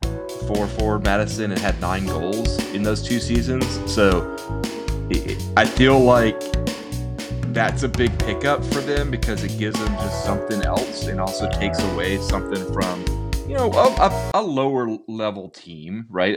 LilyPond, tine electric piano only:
\new Staff \with { instrumentName = "Tine electric piano" } { \time 4/4 \key a \major \tempo 4 = 117 << { r1 | r1 | r1 | r1 |
r2. <gis'' cis'''>16 <e'' a''>16 <cis'' fis''>16 <b' e''>16~ | <b' e''>16 r4. r16 <b' e''>16 <cis'' fis''>16 <d'' gis''>16 <b' e''>8 r8. | r2 r8. <e'' ais''>8 <cis'' fis''>16 <ais' e''>16 <gis' cis''>16 | } \\ { <e' fis' b' cis''>1 | <d' fis' gis' cis''>2. <d' g' aes' ces''>4 | <cis' e' gis' ais'>2. <cis' e' gis' cis''>4 | <d' fis' a' cis''>1 |
<e' fis' b' cis''>1 | <d' fis' gis' cis''>2. <d' g' aes' ces''>4 | <cis' e' gis' ais'>1 | } >> }